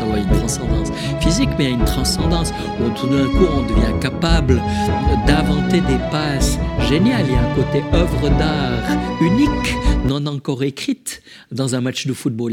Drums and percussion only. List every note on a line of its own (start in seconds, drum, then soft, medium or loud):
0.28 taiko medium
0.67 taiko medium
1.23 taiko medium
1.81 taiko medium
2.19 taiko medium
3.34 taiko medium
3.73 taiko medium
4.30 taiko medium
4.49 taiko low-mid medium
4.67 taiko low-mid medium
4.87 taiko low-mid medium
5.06 taiko low medium
5.25 taiko medium
6.40 taiko medium
6.78 taiko medium
7.34 taiko medium
7.92 taiko medium
8.30 taiko medium
9.46 taiko medium
9.85 taiko medium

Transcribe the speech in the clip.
Alors, il y a une transcendance physique, mais il y a une transcendance où tout d'un coup, on devient capable d'inventer des passes géniales. Il y a un côté œuvre d'art unique, non encore écrite dans un match de football.